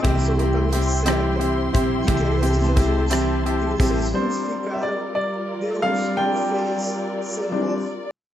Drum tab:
HH |xxxxxx|xxxxxx|------|------|
SD |--rr--|---r--|------|------|
BD |o----o|o-o--o|------|------|